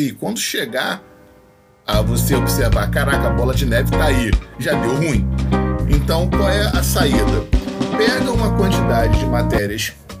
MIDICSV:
0, 0, Header, 1, 8, 480
1, 0, Start_track
1, 0, Tempo, 801068
1, 1155, Time_signature, 4, 2, 24, 8
1, 5742, End_track
2, 0, Start_track
2, 0, Title_t, "Grand piano"
2, 0, Program_c, 0, 0
2, 1389, Note_on_c, 0, 61, 79
2, 1393, Note_on_c, 0, 65, 72
2, 1397, Note_on_c, 0, 70, 90
2, 1535, Note_off_c, 0, 61, 0
2, 1537, Note_off_c, 0, 65, 0
2, 1539, Note_off_c, 0, 70, 0
2, 1866, Note_on_c, 0, 61, 87
2, 1871, Note_on_c, 0, 65, 81
2, 1874, Note_on_c, 0, 70, 91
2, 2014, Note_off_c, 0, 61, 0
2, 2016, Note_off_c, 0, 65, 0
2, 2017, Note_off_c, 0, 70, 0
2, 2347, Note_on_c, 0, 61, 94
2, 2350, Note_on_c, 0, 65, 83
2, 2355, Note_on_c, 0, 70, 101
2, 2494, Note_off_c, 0, 61, 0
2, 2495, Note_off_c, 0, 65, 0
2, 2498, Note_off_c, 0, 70, 0
2, 2830, Note_on_c, 0, 61, 88
2, 2833, Note_on_c, 0, 65, 76
2, 2836, Note_on_c, 0, 70, 92
2, 2975, Note_off_c, 0, 61, 0
2, 2976, Note_off_c, 0, 65, 0
2, 2976, Note_off_c, 0, 70, 0
2, 2985, Note_on_c, 0, 65, 21
2, 2985, Note_on_c, 0, 70, 24
2, 3021, Note_off_c, 0, 65, 0
2, 3021, Note_off_c, 0, 70, 0
2, 3309, Note_on_c, 0, 63, 84
2, 3313, Note_on_c, 0, 67, 80
2, 3317, Note_on_c, 0, 72, 85
2, 3455, Note_off_c, 0, 63, 0
2, 3457, Note_off_c, 0, 67, 0
2, 3459, Note_off_c, 0, 72, 0
2, 3788, Note_on_c, 0, 63, 89
2, 3793, Note_on_c, 0, 67, 77
2, 3794, Note_on_c, 0, 72, 94
2, 3935, Note_off_c, 0, 63, 0
2, 3937, Note_off_c, 0, 67, 0
2, 3938, Note_off_c, 0, 72, 0
2, 4268, Note_on_c, 0, 63, 83
2, 4272, Note_on_c, 0, 67, 75
2, 4277, Note_on_c, 0, 72, 95
2, 4415, Note_off_c, 0, 63, 0
2, 4417, Note_off_c, 0, 67, 0
2, 4419, Note_off_c, 0, 72, 0
2, 4746, Note_on_c, 0, 63, 86
2, 4749, Note_on_c, 0, 67, 77
2, 4755, Note_on_c, 0, 72, 90
2, 4891, Note_off_c, 0, 72, 0
2, 4893, Note_off_c, 0, 67, 0
2, 4894, Note_off_c, 0, 63, 0
2, 4900, Note_on_c, 0, 72, 23
2, 4902, Note_on_c, 0, 67, 19
2, 4939, Note_off_c, 0, 72, 0
2, 4940, Note_off_c, 0, 67, 0
2, 5222, Note_on_c, 0, 65, 80
2, 5227, Note_on_c, 0, 70, 72
2, 5231, Note_on_c, 0, 73, 84
2, 5372, Note_off_c, 0, 65, 0
2, 5375, Note_off_c, 0, 70, 0
2, 5377, Note_off_c, 0, 73, 0
2, 5706, Note_on_c, 0, 65, 83
2, 5711, Note_on_c, 0, 70, 80
2, 5714, Note_on_c, 0, 73, 89
2, 5742, Note_off_c, 0, 65, 0
2, 5742, Note_off_c, 0, 70, 0
2, 5742, Note_off_c, 0, 73, 0
2, 5742, End_track
3, 0, Start_track
3, 0, Title_t, "Clean electric guitar"
3, 0, Program_c, 1, 27
3, 1391, Note_on_c, 1, 53, 78
3, 1396, Note_on_c, 1, 58, 75
3, 1402, Note_on_c, 1, 61, 73
3, 1402, Note_on_c, 1, 65, 84
3, 1496, Note_off_c, 1, 53, 0
3, 1498, Note_off_c, 1, 58, 0
3, 1501, Note_off_c, 1, 61, 0
3, 1501, Note_off_c, 1, 65, 0
3, 1871, Note_on_c, 1, 53, 83
3, 1874, Note_on_c, 1, 58, 79
3, 1878, Note_on_c, 1, 61, 93
3, 1880, Note_on_c, 1, 65, 96
3, 1975, Note_off_c, 1, 53, 0
3, 1977, Note_off_c, 1, 58, 0
3, 1979, Note_off_c, 1, 61, 0
3, 1980, Note_off_c, 1, 65, 0
3, 2351, Note_on_c, 1, 53, 71
3, 2354, Note_on_c, 1, 58, 79
3, 2357, Note_on_c, 1, 61, 79
3, 2361, Note_on_c, 1, 65, 80
3, 2455, Note_off_c, 1, 53, 0
3, 2457, Note_off_c, 1, 58, 0
3, 2458, Note_off_c, 1, 61, 0
3, 2460, Note_off_c, 1, 65, 0
3, 2827, Note_on_c, 1, 53, 75
3, 2830, Note_on_c, 1, 58, 74
3, 2836, Note_on_c, 1, 61, 81
3, 2837, Note_on_c, 1, 65, 83
3, 2933, Note_off_c, 1, 53, 0
3, 2935, Note_off_c, 1, 58, 0
3, 2938, Note_off_c, 1, 61, 0
3, 2938, Note_off_c, 1, 65, 0
3, 3307, Note_on_c, 1, 55, 84
3, 3315, Note_on_c, 1, 60, 82
3, 3317, Note_on_c, 1, 63, 89
3, 3321, Note_on_c, 1, 67, 101
3, 3413, Note_off_c, 1, 55, 0
3, 3417, Note_off_c, 1, 60, 0
3, 3418, Note_off_c, 1, 63, 0
3, 3420, Note_off_c, 1, 67, 0
3, 3788, Note_on_c, 1, 55, 78
3, 3792, Note_on_c, 1, 60, 81
3, 3795, Note_on_c, 1, 63, 81
3, 3798, Note_on_c, 1, 67, 90
3, 3894, Note_off_c, 1, 55, 0
3, 3896, Note_off_c, 1, 60, 0
3, 3897, Note_off_c, 1, 63, 0
3, 3899, Note_off_c, 1, 67, 0
3, 4265, Note_on_c, 1, 55, 75
3, 4271, Note_on_c, 1, 60, 77
3, 4274, Note_on_c, 1, 63, 83
3, 4275, Note_on_c, 1, 67, 81
3, 4373, Note_off_c, 1, 55, 0
3, 4376, Note_off_c, 1, 60, 0
3, 4377, Note_off_c, 1, 63, 0
3, 4377, Note_off_c, 1, 67, 0
3, 4748, Note_on_c, 1, 55, 81
3, 4754, Note_on_c, 1, 60, 89
3, 4755, Note_on_c, 1, 63, 78
3, 4760, Note_on_c, 1, 67, 102
3, 4854, Note_off_c, 1, 55, 0
3, 4857, Note_off_c, 1, 60, 0
3, 4858, Note_off_c, 1, 63, 0
3, 4860, Note_off_c, 1, 67, 0
3, 5230, Note_on_c, 1, 53, 86
3, 5233, Note_on_c, 1, 58, 74
3, 5237, Note_on_c, 1, 61, 77
3, 5240, Note_on_c, 1, 65, 85
3, 5335, Note_off_c, 1, 53, 0
3, 5337, Note_off_c, 1, 58, 0
3, 5339, Note_off_c, 1, 61, 0
3, 5340, Note_off_c, 1, 65, 0
3, 5713, Note_on_c, 1, 53, 89
3, 5715, Note_on_c, 1, 58, 93
3, 5721, Note_on_c, 1, 61, 100
3, 5723, Note_on_c, 1, 65, 108
3, 5742, Note_off_c, 1, 53, 0
3, 5742, Note_off_c, 1, 58, 0
3, 5742, Note_off_c, 1, 61, 0
3, 5742, Note_off_c, 1, 65, 0
3, 5742, End_track
4, 0, Start_track
4, 0, Title_t, "Trombone"
4, 0, Program_c, 2, 57
4, 4521, Note_on_c, 2, 55, 84
4, 5002, Note_on_c, 2, 58, 99
4, 5011, Note_off_c, 2, 55, 0
4, 5398, Note_on_c, 2, 63, 94
4, 5407, Note_off_c, 2, 58, 0
4, 5720, Note_on_c, 2, 61, 81
4, 5729, Note_off_c, 2, 63, 0
4, 5742, Note_off_c, 2, 61, 0
4, 5742, End_track
5, 0, Start_track
5, 0, Title_t, "Tonewheel organ"
5, 0, Program_c, 3, 16
5, 1306, Note_on_c, 3, 46, 49
5, 1348, Note_off_c, 3, 46, 0
5, 1392, Note_on_c, 3, 53, 68
5, 1396, Note_on_c, 3, 58, 62
5, 1397, Note_on_c, 3, 61, 79
5, 1465, Note_off_c, 3, 53, 0
5, 1467, Note_off_c, 3, 58, 0
5, 1468, Note_off_c, 3, 61, 0
5, 1545, Note_on_c, 3, 46, 54
5, 1587, Note_off_c, 3, 46, 0
5, 1788, Note_on_c, 3, 46, 58
5, 1829, Note_off_c, 3, 46, 0
5, 1876, Note_on_c, 3, 53, 74
5, 1877, Note_on_c, 3, 58, 68
5, 1881, Note_on_c, 3, 61, 84
5, 1947, Note_off_c, 3, 53, 0
5, 1947, Note_off_c, 3, 58, 0
5, 1950, Note_off_c, 3, 61, 0
5, 2028, Note_on_c, 3, 46, 53
5, 2069, Note_off_c, 3, 46, 0
5, 2270, Note_on_c, 3, 46, 61
5, 2310, Note_off_c, 3, 46, 0
5, 2354, Note_on_c, 3, 53, 74
5, 2356, Note_on_c, 3, 58, 66
5, 2360, Note_on_c, 3, 61, 87
5, 2426, Note_off_c, 3, 53, 0
5, 2427, Note_off_c, 3, 58, 0
5, 2429, Note_off_c, 3, 61, 0
5, 2754, Note_on_c, 3, 46, 52
5, 2792, Note_off_c, 3, 46, 0
5, 2838, Note_on_c, 3, 53, 70
5, 2840, Note_on_c, 3, 58, 68
5, 2842, Note_on_c, 3, 61, 79
5, 2908, Note_off_c, 3, 53, 0
5, 2909, Note_off_c, 3, 58, 0
5, 2910, Note_off_c, 3, 61, 0
5, 2995, Note_on_c, 3, 46, 52
5, 3032, Note_off_c, 3, 46, 0
5, 3226, Note_on_c, 3, 48, 50
5, 3268, Note_off_c, 3, 48, 0
5, 3314, Note_on_c, 3, 55, 68
5, 3315, Note_on_c, 3, 60, 63
5, 3316, Note_on_c, 3, 63, 78
5, 3386, Note_off_c, 3, 55, 0
5, 3387, Note_off_c, 3, 60, 0
5, 3387, Note_off_c, 3, 63, 0
5, 3469, Note_on_c, 3, 48, 60
5, 3509, Note_off_c, 3, 48, 0
5, 3709, Note_on_c, 3, 48, 52
5, 3749, Note_off_c, 3, 48, 0
5, 3796, Note_on_c, 3, 55, 75
5, 3796, Note_on_c, 3, 60, 71
5, 3799, Note_on_c, 3, 63, 79
5, 3867, Note_off_c, 3, 55, 0
5, 3867, Note_off_c, 3, 60, 0
5, 3869, Note_off_c, 3, 63, 0
5, 3951, Note_on_c, 3, 48, 54
5, 3990, Note_off_c, 3, 48, 0
5, 4191, Note_on_c, 3, 48, 58
5, 4230, Note_off_c, 3, 48, 0
5, 4275, Note_on_c, 3, 55, 69
5, 4275, Note_on_c, 3, 60, 62
5, 4279, Note_on_c, 3, 63, 75
5, 4347, Note_off_c, 3, 55, 0
5, 4347, Note_off_c, 3, 60, 0
5, 4349, Note_off_c, 3, 63, 0
5, 4664, Note_on_c, 3, 48, 51
5, 4707, Note_off_c, 3, 48, 0
5, 4750, Note_on_c, 3, 55, 69
5, 4750, Note_on_c, 3, 60, 68
5, 4751, Note_on_c, 3, 63, 78
5, 4825, Note_off_c, 3, 55, 0
5, 4825, Note_off_c, 3, 60, 0
5, 4825, Note_off_c, 3, 63, 0
5, 4903, Note_on_c, 3, 48, 53
5, 4947, Note_off_c, 3, 48, 0
5, 5137, Note_on_c, 3, 46, 51
5, 5184, Note_off_c, 3, 46, 0
5, 5218, Note_on_c, 3, 53, 64
5, 5222, Note_on_c, 3, 58, 65
5, 5224, Note_on_c, 3, 61, 76
5, 5299, Note_off_c, 3, 53, 0
5, 5301, Note_off_c, 3, 58, 0
5, 5302, Note_off_c, 3, 61, 0
5, 5379, Note_on_c, 3, 46, 58
5, 5425, Note_off_c, 3, 46, 0
5, 5626, Note_on_c, 3, 46, 61
5, 5668, Note_off_c, 3, 46, 0
5, 5712, Note_on_c, 3, 53, 72
5, 5716, Note_on_c, 3, 58, 68
5, 5716, Note_on_c, 3, 61, 80
5, 5742, Note_off_c, 3, 53, 0
5, 5742, Note_off_c, 3, 58, 0
5, 5742, Note_off_c, 3, 61, 0
5, 5742, End_track
6, 0, Start_track
6, 0, Title_t, "Fretless electric bass"
6, 0, Program_c, 4, 35
6, 1159, Note_on_c, 4, 34, 98
6, 1525, Note_off_c, 4, 34, 0
6, 1554, Note_on_c, 4, 32, 75
6, 1630, Note_off_c, 4, 32, 0
6, 1636, Note_on_c, 4, 34, 88
6, 1852, Note_off_c, 4, 34, 0
6, 1881, Note_on_c, 4, 36, 81
6, 2095, Note_off_c, 4, 36, 0
6, 2120, Note_on_c, 4, 34, 94
6, 2334, Note_off_c, 4, 34, 0
6, 2360, Note_on_c, 4, 31, 81
6, 2495, Note_off_c, 4, 31, 0
6, 3079, Note_on_c, 4, 36, 92
6, 3446, Note_off_c, 4, 36, 0
6, 3472, Note_on_c, 4, 34, 76
6, 3555, Note_off_c, 4, 34, 0
6, 3555, Note_on_c, 4, 36, 94
6, 3771, Note_off_c, 4, 36, 0
6, 3799, Note_on_c, 4, 37, 81
6, 4014, Note_off_c, 4, 37, 0
6, 4037, Note_on_c, 4, 36, 83
6, 4252, Note_off_c, 4, 36, 0
6, 4280, Note_on_c, 4, 32, 90
6, 4415, Note_off_c, 4, 32, 0
6, 4999, Note_on_c, 4, 34, 92
6, 5366, Note_off_c, 4, 34, 0
6, 5393, Note_on_c, 4, 32, 80
6, 5469, Note_off_c, 4, 32, 0
6, 5476, Note_on_c, 4, 34, 94
6, 5693, Note_off_c, 4, 34, 0
6, 5718, Note_on_c, 4, 36, 83
6, 5742, Note_off_c, 4, 36, 0
6, 5742, End_track
7, 0, Start_track
7, 0, Title_t, "Muted clean electric guitar strokes"
7, 2262, Note_on_c, 9, 29, 43
7, 2322, Note_off_c, 9, 29, 0
7, 3943, Note_on_c, 9, 29, 41
7, 4003, Note_off_c, 9, 29, 0
7, 5742, End_track
8, 0, Start_track
8, 0, Title_t, "Drums"
8, 1153, Note_on_c, 9, 42, 76
8, 1213, Note_off_c, 9, 42, 0
8, 1305, Note_on_c, 9, 42, 50
8, 1364, Note_off_c, 9, 42, 0
8, 1391, Note_on_c, 9, 42, 55
8, 1451, Note_off_c, 9, 42, 0
8, 1546, Note_on_c, 9, 42, 40
8, 1606, Note_off_c, 9, 42, 0
8, 1632, Note_on_c, 9, 36, 100
8, 1633, Note_on_c, 9, 42, 77
8, 1635, Note_on_c, 9, 37, 95
8, 1692, Note_off_c, 9, 36, 0
8, 1693, Note_off_c, 9, 42, 0
8, 1695, Note_off_c, 9, 37, 0
8, 1788, Note_on_c, 9, 42, 50
8, 1848, Note_off_c, 9, 42, 0
8, 1873, Note_on_c, 9, 42, 79
8, 1933, Note_off_c, 9, 42, 0
8, 2026, Note_on_c, 9, 42, 42
8, 2086, Note_off_c, 9, 42, 0
8, 2114, Note_on_c, 9, 42, 72
8, 2174, Note_off_c, 9, 42, 0
8, 2354, Note_on_c, 9, 42, 70
8, 2414, Note_off_c, 9, 42, 0
8, 2503, Note_on_c, 9, 42, 49
8, 2563, Note_off_c, 9, 42, 0
8, 2592, Note_on_c, 9, 36, 106
8, 2592, Note_on_c, 9, 42, 93
8, 2594, Note_on_c, 9, 37, 109
8, 2652, Note_off_c, 9, 36, 0
8, 2652, Note_off_c, 9, 42, 0
8, 2654, Note_off_c, 9, 37, 0
8, 2831, Note_on_c, 9, 46, 53
8, 2891, Note_off_c, 9, 46, 0
8, 3073, Note_on_c, 9, 42, 75
8, 3133, Note_off_c, 9, 42, 0
8, 3224, Note_on_c, 9, 42, 52
8, 3229, Note_on_c, 9, 37, 64
8, 3284, Note_off_c, 9, 42, 0
8, 3289, Note_off_c, 9, 37, 0
8, 3311, Note_on_c, 9, 42, 59
8, 3371, Note_off_c, 9, 42, 0
8, 3467, Note_on_c, 9, 42, 39
8, 3527, Note_off_c, 9, 42, 0
8, 3552, Note_on_c, 9, 36, 103
8, 3553, Note_on_c, 9, 42, 79
8, 3555, Note_on_c, 9, 37, 97
8, 3611, Note_off_c, 9, 36, 0
8, 3613, Note_off_c, 9, 42, 0
8, 3615, Note_off_c, 9, 37, 0
8, 3705, Note_on_c, 9, 42, 47
8, 3765, Note_off_c, 9, 42, 0
8, 3793, Note_on_c, 9, 42, 73
8, 3853, Note_off_c, 9, 42, 0
8, 3943, Note_on_c, 9, 42, 40
8, 4003, Note_off_c, 9, 42, 0
8, 4035, Note_on_c, 9, 38, 52
8, 4095, Note_off_c, 9, 38, 0
8, 4196, Note_on_c, 9, 38, 58
8, 4256, Note_off_c, 9, 38, 0
8, 4275, Note_on_c, 9, 38, 59
8, 4335, Note_off_c, 9, 38, 0
8, 4356, Note_on_c, 9, 38, 69
8, 4416, Note_off_c, 9, 38, 0
8, 4512, Note_on_c, 9, 36, 112
8, 4517, Note_on_c, 9, 38, 72
8, 4572, Note_off_c, 9, 36, 0
8, 4577, Note_off_c, 9, 38, 0
8, 4596, Note_on_c, 9, 38, 68
8, 4656, Note_off_c, 9, 38, 0
8, 4678, Note_on_c, 9, 38, 82
8, 4738, Note_off_c, 9, 38, 0
8, 4837, Note_on_c, 9, 38, 95
8, 4897, Note_off_c, 9, 38, 0
8, 4917, Note_on_c, 9, 38, 84
8, 4977, Note_off_c, 9, 38, 0
8, 4993, Note_on_c, 9, 42, 77
8, 5053, Note_off_c, 9, 42, 0
8, 5146, Note_on_c, 9, 42, 52
8, 5206, Note_off_c, 9, 42, 0
8, 5233, Note_on_c, 9, 42, 58
8, 5293, Note_off_c, 9, 42, 0
8, 5390, Note_on_c, 9, 42, 43
8, 5449, Note_off_c, 9, 42, 0
8, 5473, Note_on_c, 9, 36, 110
8, 5475, Note_on_c, 9, 42, 83
8, 5477, Note_on_c, 9, 37, 101
8, 5533, Note_off_c, 9, 36, 0
8, 5535, Note_off_c, 9, 42, 0
8, 5537, Note_off_c, 9, 37, 0
8, 5630, Note_on_c, 9, 42, 48
8, 5690, Note_off_c, 9, 42, 0
8, 5717, Note_on_c, 9, 42, 73
8, 5742, Note_off_c, 9, 42, 0
8, 5742, End_track
0, 0, End_of_file